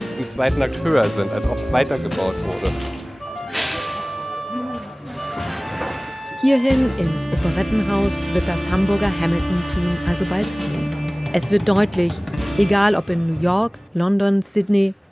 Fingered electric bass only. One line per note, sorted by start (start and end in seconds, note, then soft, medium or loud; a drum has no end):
0.00 0.28 A#2 medium
0.36 0.47 A#2 loud
0.49 0.61 A1 medium
0.76 0.88 A1 medium
0.89 1.59 A2 loud
1.71 1.82 E2 loud
1.84 muted fingered electric bass stroke soft
1.98 2.09 E2 loud
2.25 muted fingered electric bass stroke soft
2.38 2.50 A1 medium
2.66 2.78 D2 loud
2.79 muted fingered electric bass stroke soft
6.71 7.00 C2 medium
7.04 7.34 C#2 medium
7.37 12.26 D2 medium
12.38 12.66 D2 loud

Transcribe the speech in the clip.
im zweiten Akt höher sind, als ob weitergebaut wurde. Hierhin ins Operettenhaus wird das Hamburger Hamilton-Team also bald ziehen. Es wird deutlich, egal ob in New York, London, Sydney